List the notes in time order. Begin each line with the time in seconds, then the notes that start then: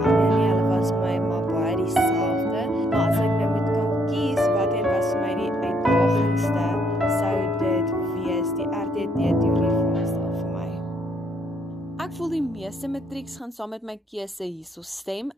0.04 A1 A4
0.30 A3
0.51 C#4
0.75 A3
1.00 C#4
1.22 A3
1.48 E4
1.73 F#4
1.96 E4 F#5
2.21 C#4
2.45 A3
2.69 E4
2.92 A1 E5
3.16 A3
3.41 D4
3.67 A4
3.91 D4
4.16 A4
4.37 F4 D5
4.62 G#4
4.84 F4 C#5
5.10 D4
5.37 A3
5.62 F4
5.85 A1 B4
6.15 G#3
6.43 D4
6.73 G#4
7.01 D4 E5
7.31 G#4
7.61 E4
7.92 F#4
8.25 E4
8.59 D4
8.95 G#3
9.15 A1
9.23 E2
9.30 E3 E4
9.40 A3
9.48 C#4
9.56 E4
9.63 C#5